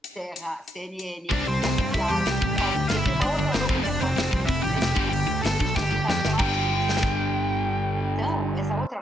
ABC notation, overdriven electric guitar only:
X:1
M:4/4
L:1/8
Q:1/4=189
K:C
V:1 name="Overdriven electric guitar" clef=bass
z8 | [C,G,C] [C,G,] [C,G,] [C,G,] [C,G,] [C,G,] [C,G,] [C,G,] | [G,,D,G,] [G,,D,] [G,,D,] [G,,D,] [G,,D,] [G,,D,] [G,,D,] [F,,C,F,] | [F,,C,] [F,,C,] [F,,C,] [F,,C,] [F,,C,] [F,,C,] [F,,C,] [G,,D,G,] |
[G,,D,] [G,,D,] [G,,D,] [G,,D,] [G,,D,] [G,,D,] [G,,D,] [G,,D,] | [G,,D,G,]8- | [G,,D,G,]8 |]